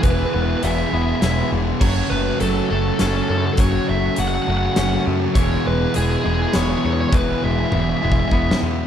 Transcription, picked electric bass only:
X:1
M:3/4
L:1/8
Q:1/4=102
K:E
V:1 name="Picked electric bass" clef=bass
E,,, E,,, E,,, E,,, E,,, E,,, | F,,, F,,, F,,, F,,, F,,, F,, | F,,, F,,, F,,, F,,, F,,, F,, | E,,, E,,, E,,, E,,, E,,, E,, |
E,,, E,,, E,,, E,,, E,,, E,, |]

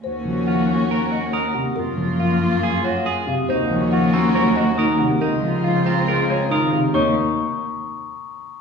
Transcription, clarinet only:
X:1
M:4/4
L:1/8
Q:1/4=139
K:Ebdor
V:1 name="Clarinet"
G G G G G G G z | F F F F F F F z | G G G G G G G z | F F F F F F F z |
z8 |]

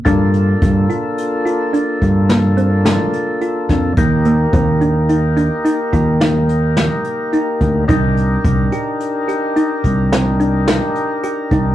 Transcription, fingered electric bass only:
X:1
M:7/4
L:1/8
Q:1/4=107
K:Gm
V:1 name="Fingered electric bass" clef=bass
G,,2 G,, z4 G,,4 z2 F,, | E,,2 E,,4 z E,,4 z2 D,, | C,,2 C,, z4 C,,4 z2 C,, |]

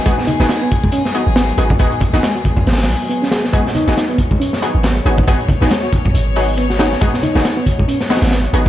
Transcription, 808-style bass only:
X:1
M:4/4
L:1/16
Q:"Swing 16ths" 1/4=138
K:G#m
V:1 name="808-style bass" clef=bass
G,,, z2 G,,, z6 z G,,,2 z G,,, z | G,,, z2 G,,, z4 G,,,2 B,,, z4 z | G,,, z2 G,,, z6 z G,,,2 z G,,, z | G,,, z2 G,,, z4 G,,,6- G,,, z |
G,,, z2 G,,, z6 z G,,,2 z G,,, z |]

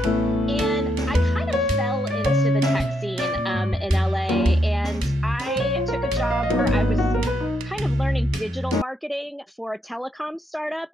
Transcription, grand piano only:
X:1
M:4/4
L:1/16
Q:"Swing" 1/4=109
K:Amix
V:1 name="Grand piano"
B4 A4 B2 c4 d2 | c2 e4 d8 z2 | [K:Ebm] z6 z =c d F B d e f e d | c E G B c E z8 z2 |]
V:2 name="Grand piano"
[A,B,CE]8- [A,B,CE]2 z6 | z12 z2 [^D,,F,^A,C^E]2 | [K:Ebm] z12 z2 [G,B,CE]2- | [G,B,CE]4 z8 z2 [A,B,DE]2 |]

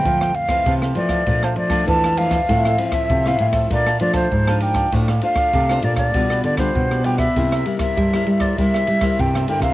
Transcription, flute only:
X:1
M:4/4
L:1/16
Q:1/4=98
K:F
V:1 name="Flute"
g2 f4 d3 c d2 a2 f2- | f3 e2 f f2 d2 d c3 g2 | z2 f4 d d3 d c3 g e- | e3 e4 d e4 g2 g f |]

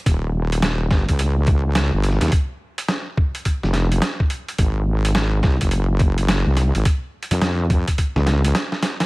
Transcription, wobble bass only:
X:1
M:4/4
L:1/16
Q:"Swing 16ths" 1/4=106
K:Ebmix
V:1 name="Wobble bass" clef=bass
E,,,6 G,,, D,,6 G,,,2 E,, | z8 z F,,,3 z4 | A,,,6 C,, _G,,,6 C,,2 A,,, | z3 F,, F,,3 z2 D,,3 z4 |]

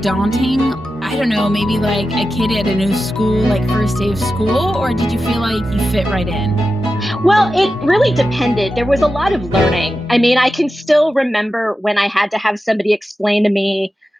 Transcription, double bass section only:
X:1
M:6/8
L:1/8
Q:3/8=76
K:E
V:1 name="Double bass section" clef=bass
D,,3 D,,3 | E,,,3 B,,,3 | B,,,3 F,,,3 | E,,,3 B,,,3 |
G,,,3 A,,,3 | B,,,3 B,,,3 | E,,, z4 z |]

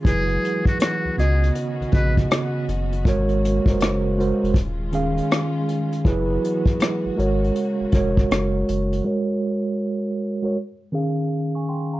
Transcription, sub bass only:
X:1
M:4/4
L:1/16
Q:"Swing 16ths" 1/4=80
K:Ebdor
V:1 name="Sub bass" clef=bass
G,,,2 z3 D,, D,,2 z B,,, B,,,2 z2 G,,,2 | A,,,3 G,,,4 F,,, E,,,4 z4 | G,,,2 z3 A,,, A,,,2 z F,,, F,,,2 G,,,2 G,,,2 | z16 |]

